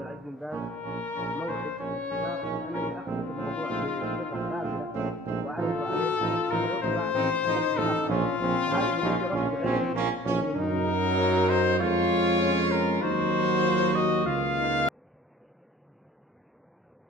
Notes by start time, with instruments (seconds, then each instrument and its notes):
Already playing: tuba A#1, trombone A#3, french horn F4, trumpet A#4, cornet C#5
0.51 tuba A#1, trombone A#3, trumpet C#4, cornet A#4
0.83 tuba A#1, trombone A#3, trumpet C#4
1.14 tuba A#1, trombone A#3, trumpet C#4
1.47 tuba A#1, trombone A#3, trumpet C#4, cornet C5
1.79 tuba A#1, trombone A#3, trumpet C#4, french horn C#4, cornet C#5
2.10 tuba A#1, trombone A#3, trumpet C#4
2.42 tuba A#1, trombone A#3, trumpet C#4, french horn D#4
2.73 tuba A#1, trombone A#3, trumpet C#4, french horn C#4, cornet A#4
3.05 tuba A#1, trombone A3, french horn C4, trumpet C4, cornet F4
3.37 tuba A#1, trombone A3, trumpet C4, french horn C#4
3.69 tuba A#1, trombone A3, trumpet C4, french horn D#4
4.00 tuba A#1, trombone A3, trumpet C4
4.32 tuba A#1, trombone A3, trumpet C4, french horn F4
4.63 tuba A#1, trombone A3, trumpet C4
4.94 tuba A#1, trombone A3, trumpet C4, french horn C#4
5.26 tuba A#1, trombone A3, trumpet C4, french horn D#4
5.57 tuba A1, trombone F3, trumpet D#4, french horn F4, cornet A4
5.88 tuba A1, trombone F3, trumpet D#4, french horn F#4
6.20 tuba A1, trombone F3, trumpet D#4, french horn F4
6.51 tuba A1, trombone F3, trumpet D#4, cornet A#4
6.82 tuba A1, trombone F3, french horn A3, trumpet D#4, cornet C5
7.14 tuba A1, trombone F3, french horn C4, trumpet D#4
7.45 tuba A1, trombone F3, french horn D#4, trumpet D#4
7.77 tuba A1, trombone F3, trumpet D#4, cornet A4
8.08 tuba A#1, trombone F3, french horn C#4, trumpet C#4, cornet F4
8.40 tuba A#1, trombone F3, french horn C4, trumpet C#4
8.71 tuba A#1, trombone F3, french horn C#4, trumpet C#4
9.01 tuba A#1, trombone F3, trumpet C#4, french horn D#4
9.32 tuba A#1, trombone F3, french horn C#4, trumpet C#4
9.64 tuba A#1, trombone F3, french horn C4, trumpet C#4
9.94 tuba A#1, trombone F3, french horn A#3, trumpet C#4
10.25 tuba A#1, trombone F3, french horn C#4, trumpet C#4
10.56 tuba F#2, trombone F#3, french horn D#4, trumpet D#4, cornet A#4
11.17 french horn C#4
11.48 french horn D#4, cornet C5
11.79 tuba F2, trombone G#3, french horn F4, trumpet F4, cornet C#5
12.42 french horn C#4
12.71 cornet A#4
13.02 tuba D#2, trombone F#3, french horn D#4, trumpet F#4, cornet C5
13.66 french horn F4
13.95 french horn F#4, cornet D#5
14.26 tuba C#2, trombone A#3, french horn F4, trumpet F4, cornet F5
14.57 french horn D#4